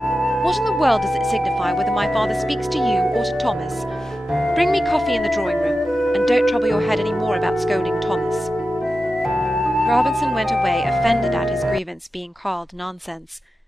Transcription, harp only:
0.00 2.00 C2 soft
0.00 1.62 D4 soft
0.00 1.04 E4 soft
0.10 0.47 B4 soft
0.30 0.62 C5 soft
0.48 0.85 B4 soft
0.67 1.00 A4 soft
0.86 1.82 B4 soft
1.05 1.42 E4 soft
1.24 1.58 F#4 soft
1.43 3.70 E4 soft
1.63 4.66 D4 soft
1.83 2.05 B4 soft
2.01 3.51 C2 soft
2.20 3.31 F#4 soft
2.40 2.75 A4 soft
2.58 2.90 B4 soft
2.76 3.13 A4 soft
2.95 3.28 G4 soft
3.14 3.56 A4 soft
3.32 3.55 F#4 soft
3.52 4.32 C2 soft
3.71 4.32 E4 soft
3.91 4.32 G4 soft
4.10 4.43 A4 soft
4.28 6.72 D2 soft
4.48 5.05 F4 soft
4.68 5.65 D4 soft
4.87 5.20 E4 soft
5.07 5.44 F4 soft
5.25 5.59 E4 soft
5.45 6.05 F4 soft
5.66 6.26 D4 soft
5.86 6.21 E4 soft
6.06 6.46 F4 soft
6.27 6.73 D4 soft
6.47 6.72 F4 soft
6.70 9.28 A1 soft
6.91 7.74 E4 soft
7.12 7.53 F#4 soft
7.33 7.69 G4 soft
7.55 7.94 F#4 soft
7.75 8.10 E4 soft
7.96 8.37 F#4 soft
8.17 8.58 E4 soft
8.38 8.74 F#4 soft
8.59 9.28 E4 soft
8.81 9.44 C4 soft
9.03 9.28 F#4 soft
9.25 10.82 C2 soft
9.45 11.78 C4 soft
9.65 10.87 D#4 soft
9.85 10.86 G4 soft
10.05 10.42 D#5 soft
10.24 10.63 C5 soft
10.44 10.86 D#5 soft
10.64 11.78 C5 soft
10.84 11.61 C2 soft
11.03 11.65 A#3 soft
11.23 11.78 F4 soft
11.42 11.78 G#4 soft
11.62 11.78 C2 medium

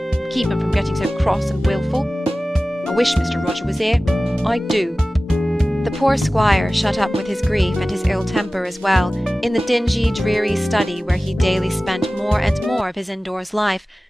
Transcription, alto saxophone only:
0.00 0.47 C5 medium
0.45 1.06 A4 medium
1.05 1.51 C#5 loud
1.66 1.92 C5 medium
1.90 1.97 C#5 medium
1.96 2.25 D5 medium
2.26 2.88 D5 loud
2.86 3.78 F5 loud
4.08 4.36 D5 loud
4.38 4.53 D5 medium
4.54 4.96 B4 medium
4.98 5.12 A4 medium
5.29 6.17 G#4 medium
6.85 7.16 C5 medium
7.14 7.64 B4 medium
7.63 7.75 A4 medium
7.76 8.62 F#4 medium
9.26 9.40 D5 medium
9.58 10.01 B4 medium
10.06 10.21 A4 medium
10.19 11.10 G4 medium
11.41 11.89 A4 medium
11.88 12.03 B4 medium
12.02 12.51 C5 medium
12.49 12.63 D5 medium
12.64 12.81 E5 loud

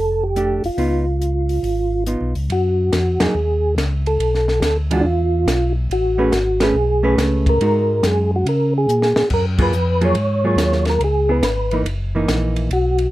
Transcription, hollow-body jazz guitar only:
0.36 0.62 A3 medium
0.36 0.62 D4 medium
0.36 0.62 G4 medium
0.78 1.04 B3 medium
0.78 1.04 D#4 medium
0.78 1.05 F4 medium
2.07 2.32 B3 soft
2.07 2.33 D#4 soft
2.07 2.33 F4 medium
3.20 3.34 F#3 medium
3.20 3.34 A#3 medium
3.20 3.34 D#4 medium
3.20 3.34 G#4 medium
4.91 5.04 E3 medium
4.91 5.04 G#3 medium
4.91 5.04 D4 medium
4.91 5.05 F4 medium
6.18 6.31 A3 medium
6.18 6.31 C#4 medium
6.18 6.32 G#4 medium
6.18 6.32 B4 medium
6.61 6.74 A3 medium
6.61 6.74 C#4 medium
6.61 6.75 G#4 medium
6.61 6.75 B4 medium
7.03 7.57 A3 medium
7.03 7.58 C#4 medium
7.03 7.58 G#4 medium
7.03 7.58 B4 medium
7.62 8.46 G#3 medium
7.62 8.46 D#4 medium
7.62 8.46 F#4 medium
9.58 9.71 F#3 medium
9.58 9.72 A#3 medium
9.58 9.72 F4 medium
9.58 9.72 G#4 medium
10.01 10.14 F#3 medium
10.01 10.14 A#3 medium
10.01 10.14 F4 medium
10.01 10.15 G#4 medium
10.44 10.98 F#3 medium
10.44 10.98 A#3 medium
10.44 10.98 F4 medium
10.44 10.98 G#4 medium
11.29 11.42 B3 medium
11.29 11.42 E4 medium
11.29 11.42 G#4 medium
11.72 11.85 E3 medium
11.72 11.85 A#3 medium
11.72 11.85 D#4 medium
12.15 12.68 E3 medium
12.15 12.69 A#3 medium
12.15 12.69 D#4 medium

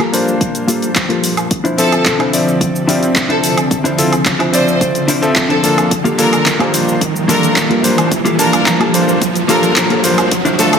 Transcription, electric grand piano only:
0.12 1.49 A#3 medium
0.12 1.49 D4 medium
0.12 1.50 F4 medium
0.12 1.50 C5 medium
1.78 2.30 F3 medium
1.78 2.30 C4 medium
1.78 2.31 A4 loud
1.78 2.30 E5 medium
2.33 2.86 F3 medium
2.33 2.85 C4 medium
2.33 2.86 D5 medium
2.33 2.85 E5 medium
2.87 3.96 F3 medium
2.87 3.95 C4 medium
2.87 3.96 D5 medium
2.87 3.95 E5 medium
3.98 4.12 C4 medium
3.98 4.12 E4 medium
3.98 4.12 F4 medium
3.98 4.12 A4 medium
4.52 5.20 F3 medium
4.52 5.19 C4 medium
4.52 5.20 D5 medium
4.52 5.20 E5 medium
5.22 5.61 F3 medium
5.22 5.60 C4 medium
5.22 5.61 A4 loud
5.22 5.60 E5 medium
5.63 5.91 A#3 medium
5.63 5.91 D4 medium
5.63 5.91 F4 medium
5.63 5.91 A4 medium
6.18 6.70 A#3 medium
6.18 6.71 D4 medium
6.18 6.71 F4 medium
6.18 6.71 A4 medium
6.73 6.99 A#3 medium
6.73 6.99 D4 medium
6.73 6.99 F4 medium
6.73 6.99 C5 medium
7.28 7.80 A#3 medium
7.28 7.81 D4 medium
7.28 7.81 F4 medium
7.28 7.81 A4 medium
7.83 8.09 A#3 medium
7.83 8.09 D4 medium
7.83 8.09 F4 medium
7.83 8.09 C5 medium
8.39 8.91 A#3 medium
8.39 8.91 D4 medium
8.39 8.91 F4 medium
8.39 8.91 A5 loud
8.93 9.19 A#3 medium
8.93 9.19 D4 medium
8.93 9.20 F4 medium
8.93 9.20 C5 medium
9.49 10.01 A#3 medium
9.49 10.01 D4 medium
9.49 10.01 F4 medium
9.49 10.01 A4 loud
10.04 10.29 A#3 medium
10.04 10.30 D4 medium
10.04 10.30 F4 medium
10.04 10.30 C5 medium
10.59 10.79 A3 medium
10.59 10.79 D4 medium
10.59 10.79 F4 medium
10.59 10.79 A4 loud

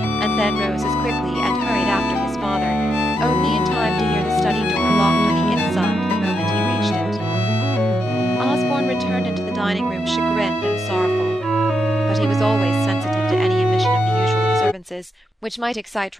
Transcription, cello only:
0.04 1.61 D2 soft
1.62 2.39 C#2 soft
2.41 3.18 D2 soft
3.20 3.85 D#2 medium
3.97 4.63 D#2 soft
4.76 5.43 E2 medium
5.56 6.23 F#2 soft
6.37 7.06 G#2 medium
7.19 7.91 A2 soft
8.06 8.79 B2 soft
8.94 9.66 F#2 soft
9.80 10.58 E2 soft
10.62 11.41 G#2 soft
11.42 13.01 A2 soft
13.04 14.60 A2 soft
14.64 14.72 G#2 soft

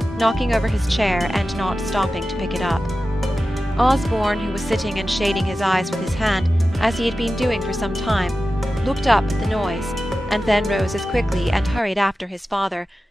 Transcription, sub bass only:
0.34 0.67 G1 loud
0.68 0.95 B1 loud
1.01 1.28 D1 medium
1.35 2.65 E1 loud
2.70 3.99 G1 medium
4.05 5.34 E1 loud
6.07 6.34 G1 loud
6.41 6.67 E2 medium
6.75 8.04 E1 loud
8.09 9.39 G1 loud
9.44 10.74 E1 loud
11.13 11.46 G1 loud
11.47 11.73 B1 medium

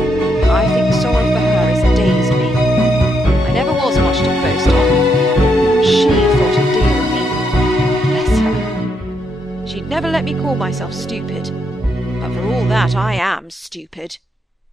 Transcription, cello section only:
0.00 3.25 D#4 medium
3.25 3.49 C#4 medium
3.48 3.72 B3 medium
3.72 4.67 C#4 medium
4.66 4.90 D#4 loud
4.89 5.14 C#4 medium
5.13 5.37 D#4 medium
5.37 5.61 C#4 medium
5.61 5.85 B3 medium
5.84 6.09 C#4 medium
6.08 6.81 D#4 medium
6.81 7.05 C#4 medium
7.06 7.30 B3 medium
7.30 7.54 C#4 medium
7.54 8.62 D#4 medium
9.01 11.81 F#2 soft
11.85 13.19 B2 medium

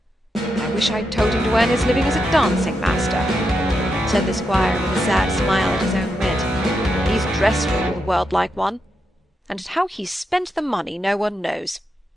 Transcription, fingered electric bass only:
1.18 1.58 B1 medium
1.61 1.80 A1 medium
1.82 2.01 F#2 medium
2.03 2.22 B1 medium
2.24 2.44 A1 medium
2.45 2.64 B1 medium
2.86 3.26 B1 medium
3.29 3.49 A1 medium
3.50 3.70 F#2 medium
3.70 3.90 B1 medium
3.92 4.11 A1 medium
4.14 4.33 B1 medium
4.55 4.94 B1 medium
4.96 5.16 A1 medium
5.17 5.37 F#2 loud
5.39 5.58 B1 medium
5.59 5.79 A1 medium
5.80 6.00 B1 medium
6.23 6.62 B1 medium
6.65 6.84 A1 medium
6.85 7.05 F#2 medium
7.06 7.26 B1 medium
7.27 7.46 A1 medium
7.48 7.68 D2 medium
7.69 7.88 B1 medium

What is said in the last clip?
I wish I'd told him to earn his living as a dancing-master," said the squire, with a sad smile at his own wit. "He's dressed for all the world like one, and how he's spent the money no one knows.